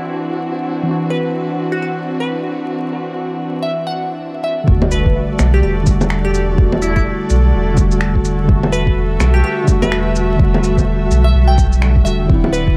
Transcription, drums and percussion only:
4.68 kick loud
4.82 low bongo medium
4.91 cabasa medium
4.91 shaker medium
5.06 kick medium
5.39 finger snap loud
5.39 low bongo medium
5.39 cabasa medium
5.39 shaker medium
5.87 kick loud
5.87 cabasa medium
5.87 shaker medium
6.01 low bongo medium
6.01 shaker soft
6.10 finger snap loud
6.35 cabasa medium
6.35 shaker medium
6.58 kick loud
6.72 low bongo medium
6.82 cabasa medium
6.82 shaker medium
6.96 kick medium
7.30 cabasa medium
7.30 shaker medium
7.77 kick loud
7.77 cabasa medium
7.77 shaker medium
7.92 shaker soft
8.01 finger snap loud
8.16 kick medium
8.25 cabasa medium
8.25 shaker medium
8.49 kick loud
8.63 low bongo medium
8.73 cabasa medium
8.73 shaker medium
8.87 kick medium
9.20 finger snap loud
9.20 low bongo medium
9.20 cabasa medium
9.20 shaker medium
9.68 kick loud
9.68 cabasa medium
9.68 shaker medium
9.83 low bongo medium
9.83 shaker soft
9.92 finger snap loud
10.16 cabasa medium
10.16 shaker medium
10.39 kick loud
10.54 low bongo medium
10.64 cabasa medium
10.64 shaker medium
10.78 kick medium
10.78 low bongo soft
10.78 shaker soft
11.11 cabasa medium
11.11 shaker medium
11.58 kick loud
11.58 cabasa medium
11.58 shaker medium
11.73 shaker soft
11.82 finger snap loud
11.96 kick medium
12.06 cabasa medium
12.06 shaker medium
12.29 kick loud
12.44 low bongo medium
12.54 cabasa medium
12.54 shaker medium
12.68 kick medium

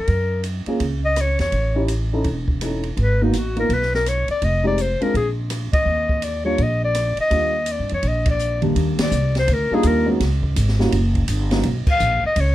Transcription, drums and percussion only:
0.07 kick soft
0.07 ride soft
0.43 hi-hat pedal soft
0.43 ride soft
0.66 ride soft
0.80 kick soft
0.80 ride soft
1.16 cross-stick medium
1.16 hi-hat pedal medium
1.16 ride medium
1.39 snare soft
1.39 ride soft
1.52 kick soft
1.52 ride soft
1.88 hi-hat pedal soft
1.88 ride medium
2.24 kick soft
2.24 ride soft
2.48 kick soft
2.61 cross-stick medium
2.61 hi-hat pedal soft
2.61 ride medium
2.83 ride soft
2.97 kick soft
2.97 ride soft
3.33 hi-hat pedal medium
3.33 ride medium
3.56 ride soft
3.70 kick soft
3.70 ride medium
3.82 snare soft
3.95 snare soft
4.06 cross-stick medium
4.06 hi-hat pedal medium
4.06 ride soft
4.28 ride soft
4.42 kick soft
4.42 ride soft
4.78 hi-hat pedal medium
4.78 ride soft
5.01 ride soft
5.14 kick soft
5.14 ride soft
5.50 cross-stick medium
5.50 hi-hat pedal soft
5.50 ride medium
5.73 kick medium
5.73 ride medium
6.09 kick soft
6.22 hi-hat pedal soft
6.22 ride medium
6.58 kick soft
6.58 ride soft
6.95 cross-stick medium
6.95 hi-hat pedal soft
6.95 ride medium
7.17 ride soft
7.31 kick soft
7.31 ride soft
7.66 hi-hat pedal soft
7.66 ride medium
7.89 ride soft
8.03 kick soft
8.03 ride soft
8.26 kick medium
8.26 ride medium
8.39 hi-hat pedal medium
8.62 ride soft
8.76 kick soft
8.76 ride medium
8.99 snare medium
8.99 ride medium
9.11 hi-hat pedal medium
9.35 snare soft
9.35 ride soft
9.48 kick soft
9.48 ride medium
9.83 kick soft
9.83 hi-hat pedal medium
9.83 ride medium
10.20 kick soft
10.20 snare soft
10.20 ride medium
10.43 kick medium
10.56 kick soft
10.56 hi-hat pedal medium
10.56 ride medium
10.68 snare soft
10.80 snare soft
10.92 kick soft
10.92 ride medium
11.15 kick soft
11.15 ride soft
11.28 kick soft
11.28 hi-hat pedal medium
11.28 ride medium
11.51 snare medium
11.51 ride soft
11.63 kick soft
11.63 ride medium
11.87 kick medium
11.87 crash medium
11.99 hi-hat pedal medium
12.36 kick soft
12.36 ride medium

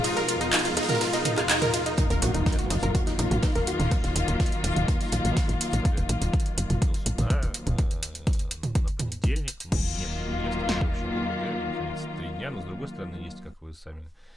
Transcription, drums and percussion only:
0.04 closed hi-hat medium
0.04 ride medium
0.17 cross-stick medium
0.17 snare medium
0.17 closed hi-hat medium
0.29 closed hi-hat loud
0.29 closed hi-hat medium
0.41 cross-stick medium
0.41 closed hi-hat soft
0.52 snare loud
0.52 clap loud
0.52 closed hi-hat medium
0.52 closed hi-hat soft
0.52 ride medium
0.59 closed hi-hat medium
0.65 closed hi-hat soft
0.77 cross-stick medium
0.77 snare medium
0.77 closed hi-hat loud
0.77 closed hi-hat medium
0.83 snare medium
0.83 closed hi-hat medium
0.89 snare medium
0.89 closed hi-hat medium
0.89 closed hi-hat soft
0.89 mid tom medium
0.95 snare loud
0.95 closed hi-hat medium
1.01 cross-stick medium
1.01 snare loud
1.01 closed hi-hat medium
1.01 ride medium
1.13 snare loud
1.13 closed hi-hat soft
1.13 closed hi-hat medium
1.25 closed hi-hat medium
1.25 closed hi-hat loud
1.25 mid tom medium
1.38 cross-stick medium
1.38 clap soft
1.38 closed hi-hat soft
1.49 snare loud
1.49 clap loud
1.49 closed hi-hat medium
1.49 ride medium
1.62 cross-stick soft
1.62 closed hi-hat soft
1.62 mid tom medium
1.74 snare soft
1.74 closed hi-hat medium
1.74 closed hi-hat loud
1.86 closed hi-hat soft
1.98 kick loud
1.98 closed hi-hat medium
2.10 closed hi-hat soft
2.22 closed hi-hat loud
2.22 closed hi-hat medium
2.34 closed hi-hat soft
2.46 kick loud
2.46 snare loud
2.46 closed hi-hat soft
2.46 closed hi-hat medium
2.52 closed hi-hat medium
2.59 closed hi-hat soft
2.70 snare soft
2.70 closed hi-hat loud
2.70 closed hi-hat medium
2.83 closed hi-hat soft
2.83 mid tom medium
2.95 kick loud
2.95 closed hi-hat medium
3.07 snare soft
3.07 closed hi-hat soft
3.19 closed hi-hat medium
3.19 closed hi-hat loud
3.31 closed hi-hat soft
3.31 mid tom medium
3.43 kick loud
3.43 snare loud
3.43 closed hi-hat medium
3.55 snare soft
3.55 closed hi-hat soft
3.67 closed hi-hat medium
3.67 closed hi-hat loud
3.80 snare soft
3.80 closed hi-hat soft
3.80 mid tom medium
3.91 kick loud
3.91 closed hi-hat medium
4.04 snare soft
4.04 closed hi-hat soft
4.16 closed hi-hat loud
4.16 closed hi-hat medium
4.28 closed hi-hat soft
4.40 kick loud
4.40 snare loud
4.40 closed hi-hat soft
4.40 closed hi-hat medium
4.46 closed hi-hat medium
4.52 closed hi-hat soft
4.64 closed hi-hat medium
4.64 closed hi-hat loud
4.76 closed hi-hat soft
4.76 mid tom medium
4.88 kick loud
4.88 closed hi-hat medium
5.01 closed hi-hat soft
5.12 closed hi-hat medium
5.12 closed hi-hat loud
5.25 closed hi-hat soft
5.37 kick loud
5.37 snare loud
5.37 closed hi-hat medium
5.49 closed hi-hat soft
5.61 closed hi-hat loud
5.61 closed hi-hat medium
5.73 closed hi-hat soft
5.85 kick loud
5.85 closed hi-hat medium
5.97 closed hi-hat soft
6.09 closed hi-hat loud
6.22 closed hi-hat soft
6.33 kick loud
6.33 closed hi-hat soft
6.40 closed hi-hat medium
6.46 closed hi-hat soft
6.58 closed hi-hat loud
6.70 closed hi-hat soft
6.70 mid tom medium
6.82 kick loud
6.82 closed hi-hat medium
6.94 closed hi-hat soft
7.06 closed hi-hat loud
7.18 closed hi-hat soft
7.18 mid tom medium
7.30 kick loud
7.30 closed hi-hat medium
7.43 closed hi-hat soft
7.54 closed hi-hat loud
7.67 closed hi-hat soft
7.67 mid tom medium
7.78 kick loud
7.78 closed hi-hat medium
7.91 closed hi-hat soft
8.03 closed hi-hat loud
8.15 closed hi-hat soft
8.27 kick loud
8.27 closed hi-hat soft
8.33 closed hi-hat soft
8.39 closed hi-hat soft
8.51 closed hi-hat medium
8.63 closed hi-hat soft
8.63 mid tom medium
8.75 kick loud
8.75 closed hi-hat medium
8.88 closed hi-hat soft
8.99 closed hi-hat loud
8.99 mid tom medium
9.12 closed hi-hat soft
9.24 kick loud
9.24 closed hi-hat medium
9.36 closed hi-hat soft
9.48 closed hi-hat loud
9.60 closed hi-hat soft
9.72 kick loud
9.72 crash medium
10.69 snare medium
10.81 kick medium

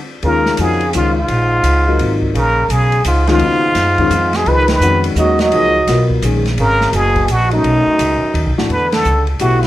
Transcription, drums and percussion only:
0.23 ride medium
0.46 snare soft
0.57 hi-hat pedal medium
0.57 ride medium
0.81 ride soft
0.93 hi-hat pedal medium
0.93 ride medium
1.28 ride medium
1.64 hi-hat pedal medium
1.64 ride medium
1.99 ride medium
2.22 kick soft
2.35 ride medium
2.70 hi-hat pedal medium
2.70 ride medium
2.92 ride soft
3.04 hi-hat pedal medium
3.04 ride medium
3.27 snare soft
3.27 ride soft
3.39 ride medium
3.75 snare soft
3.75 hi-hat pedal medium
3.75 ride medium
3.98 kick medium
3.98 ride soft
4.11 hi-hat pedal medium
4.11 ride medium
4.33 snare medium
4.33 ride soft
4.46 ride medium
4.68 snare medium
4.68 ride medium
4.81 hi-hat pedal medium
5.04 ride medium
5.16 hi-hat pedal medium
5.39 snare medium
5.39 ride soft
5.52 ride medium
5.87 snare soft
5.87 hi-hat pedal medium
5.87 ride medium
6.10 kick medium
6.22 hi-hat pedal medium
6.22 ride medium
6.46 snare soft
6.46 ride soft
6.58 ride medium
6.81 snare soft
6.93 hi-hat pedal medium
6.93 ride medium
7.16 kick medium
7.16 ride soft
7.28 hi-hat pedal medium
7.28 ride medium
7.51 ride soft
7.64 ride medium
7.99 hi-hat pedal medium
7.99 ride medium
8.35 ride medium
8.58 snare medium
8.70 ride soft
8.92 snare medium
8.92 ride medium
9.05 hi-hat pedal medium
9.27 ride soft
9.39 hi-hat pedal medium
9.39 ride medium
9.63 snare soft
9.63 ride soft

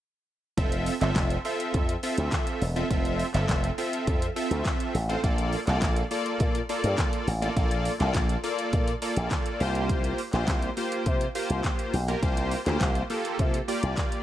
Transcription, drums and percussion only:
0.58 kick loud
0.58 closed hi-hat medium
0.72 closed hi-hat medium
0.86 open hi-hat medium
1.01 clap medium
1.01 closed hi-hat medium
1.16 kick loud
1.16 snare loud
1.16 clap loud
1.16 closed hi-hat medium
1.30 closed hi-hat soft
1.45 open hi-hat medium
1.60 closed hi-hat medium
1.74 kick loud
1.74 closed hi-hat medium
1.89 closed hi-hat medium
2.03 open hi-hat medium
2.18 closed hi-hat medium
2.32 kick loud
2.32 snare medium
2.32 clap loud
2.32 closed hi-hat medium
2.47 closed hi-hat medium
2.62 open hi-hat medium
2.76 closed hi-hat medium
2.91 kick loud
2.91 closed hi-hat medium
3.05 closed hi-hat medium
3.19 open hi-hat medium
3.34 clap medium
3.34 closed hi-hat medium
3.49 kick loud
3.49 snare loud
3.49 clap loud
3.49 closed hi-hat medium
3.64 closed hi-hat medium
3.78 open hi-hat medium
3.93 closed hi-hat medium
4.07 kick loud
4.07 closed hi-hat medium
4.22 closed hi-hat medium
4.36 open hi-hat medium
4.51 closed hi-hat medium
4.65 kick loud
4.65 snare medium
4.65 clap loud
4.65 closed hi-hat medium
4.80 closed hi-hat medium
4.95 open hi-hat medium
5.10 closed hi-hat soft
5.24 kick loud
5.24 closed hi-hat medium
5.38 closed hi-hat medium
5.53 open hi-hat medium
5.67 clap medium
5.67 closed hi-hat medium
5.82 kick loud
5.82 snare loud
5.82 clap loud
5.82 closed hi-hat medium
5.96 closed hi-hat medium
6.11 open hi-hat medium
6.26 closed hi-hat medium
6.40 kick loud
6.40 closed hi-hat medium
6.55 closed hi-hat medium
6.69 open hi-hat medium
6.84 closed hi-hat medium
6.98 kick loud
6.98 snare medium
6.98 clap loud
6.98 closed hi-hat medium
7.13 closed hi-hat medium
7.28 open hi-hat medium
7.42 closed hi-hat medium
7.57 kick loud
7.57 closed hi-hat medium
7.71 closed hi-hat medium
7.85 open hi-hat medium
8.00 clap medium
8.00 closed hi-hat medium
8.14 kick loud
8.14 snare medium
8.14 clap loud
8.14 closed hi-hat medium
8.29 closed hi-hat soft
8.44 open hi-hat medium
8.59 closed hi-hat medium
8.73 kick loud
8.73 closed hi-hat medium
8.88 closed hi-hat medium
9.02 open hi-hat medium
9.17 closed hi-hat medium
9.31 kick loud
9.31 snare medium
9.31 clap loud
9.31 closed hi-hat medium
9.46 closed hi-hat medium
9.60 open hi-hat medium
9.75 closed hi-hat soft
9.89 kick loud
9.89 closed hi-hat medium
10.04 closed hi-hat medium
10.18 open hi-hat medium
10.33 clap medium
10.33 closed hi-hat medium
10.48 kick loud
10.48 snare loud
10.48 clap loud
10.48 closed hi-hat medium
10.62 closed hi-hat medium
10.77 open hi-hat medium
10.92 closed hi-hat medium
11.06 kick loud
11.06 closed hi-hat medium
11.21 closed hi-hat medium
11.35 open hi-hat medium
11.50 closed hi-hat medium
11.64 kick loud
11.64 snare medium
11.64 clap loud
11.64 closed hi-hat medium
11.79 closed hi-hat medium
11.94 open hi-hat medium
12.08 closed hi-hat soft
12.23 kick loud
12.23 closed hi-hat medium
12.37 closed hi-hat medium
12.51 open hi-hat medium
12.66 clap medium
12.66 closed hi-hat medium
12.81 kick loud
12.81 snare loud
12.81 clap loud
12.81 closed hi-hat medium
12.95 closed hi-hat medium
13.10 open hi-hat medium
13.25 closed hi-hat medium
13.39 kick loud
13.39 closed hi-hat medium
13.54 closed hi-hat medium
13.68 open hi-hat medium
13.83 closed hi-hat medium
13.97 kick loud
13.97 snare medium
13.97 clap loud
13.97 closed hi-hat medium
14.12 closed hi-hat medium

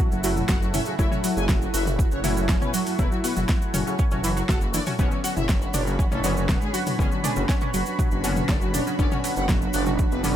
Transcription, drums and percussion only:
0.12 cabasa soft
0.24 open hi-hat loud
0.24 cabasa loud
0.37 mid tom medium
0.37 cabasa soft
0.48 kick loud
0.48 snare loud
0.48 cabasa medium
0.62 cabasa soft
0.74 open hi-hat loud
0.74 mid tom medium
0.74 cabasa loud
0.85 cabasa soft
0.99 kick loud
0.99 cabasa medium
1.12 mid tom medium
1.12 cabasa soft
1.24 open hi-hat loud
1.24 cabasa loud
1.37 cabasa soft
1.49 kick loud
1.49 snare loud
1.49 mid tom medium
1.49 cabasa medium
1.62 cabasa soft
1.74 open hi-hat loud
1.74 cabasa loud
1.86 mid tom medium
1.86 cabasa soft
1.99 kick loud
1.99 cabasa medium
2.11 cabasa soft
2.24 open hi-hat loud
2.24 mid tom medium
2.24 cabasa loud
2.37 cabasa soft
2.49 kick loud
2.49 snare loud
2.49 cabasa soft
2.62 mid tom medium
2.62 cabasa soft
2.74 open hi-hat loud
2.74 cabasa loud
2.87 open hi-hat medium
2.87 cabasa soft
2.99 kick loud
2.99 mid tom medium
2.99 cabasa medium
3.12 cabasa soft
3.24 open hi-hat loud
3.24 cabasa medium
3.36 mid tom medium
3.36 cabasa soft
3.48 kick loud
3.48 snare loud
3.48 cabasa soft
3.62 cabasa soft
3.74 open hi-hat loud
3.74 mid tom medium
3.74 cabasa medium
3.87 cabasa soft
3.99 kick loud
3.99 cabasa medium
4.11 mid tom medium
4.11 cabasa soft
4.24 open hi-hat loud
4.24 cabasa medium
4.37 cabasa soft
4.49 kick loud
4.49 snare loud
4.49 mid tom medium
4.49 cabasa medium
4.61 cabasa soft
4.74 open hi-hat loud
4.74 cabasa loud
4.86 open hi-hat medium
4.86 mid tom medium
4.86 cabasa soft
4.99 kick loud
4.99 mid tom medium
4.99 cabasa medium
5.11 cabasa soft
5.24 open hi-hat loud
5.24 cabasa medium
5.37 mid tom medium
5.37 cabasa soft
5.49 kick loud
5.49 snare loud
5.49 cabasa medium
5.62 cabasa soft
5.74 open hi-hat loud
5.74 mid tom medium
5.74 cabasa loud
5.87 cabasa soft
5.99 kick loud
5.99 cabasa soft
6.12 mid tom loud
6.12 cabasa soft
6.24 open hi-hat loud
6.24 cabasa medium
6.37 cabasa soft
6.49 kick loud
6.49 snare loud
6.49 mid tom loud
6.49 cabasa medium
6.62 cabasa soft
6.74 open hi-hat loud
6.74 cabasa medium
6.86 open hi-hat medium
6.86 mid tom medium
6.86 cabasa soft
6.99 kick loud
6.99 cabasa soft
7.12 cabasa soft
7.24 open hi-hat loud
7.24 mid tom loud
7.24 cabasa medium
7.36 cabasa soft
7.49 kick loud
7.49 snare loud
7.49 cabasa soft
7.61 mid tom loud
7.61 cabasa soft
7.74 open hi-hat loud
7.74 cabasa medium
7.86 cabasa soft
7.99 kick loud
7.99 mid tom medium
7.99 cabasa soft
8.11 cabasa soft
8.24 open hi-hat loud
8.24 cabasa medium
8.36 mid tom loud
8.36 cabasa soft
8.48 kick loud
8.48 snare loud
8.48 cabasa medium
8.61 cabasa soft
8.74 open hi-hat loud
8.74 mid tom loud
8.74 cabasa medium
8.87 cabasa soft
8.99 kick loud
8.99 cabasa soft
9.11 mid tom loud
9.11 cabasa soft
9.24 open hi-hat loud
9.24 cabasa medium
9.36 cabasa soft
9.49 kick loud
9.49 snare loud
9.49 mid tom loud
9.49 cabasa medium
9.62 cabasa soft
9.73 open hi-hat loud
9.73 cabasa medium
9.86 mid tom loud
9.86 cabasa soft
9.99 kick loud
9.99 cabasa soft
10.12 cabasa soft
10.24 open hi-hat loud
10.24 mid tom loud
10.24 cabasa medium

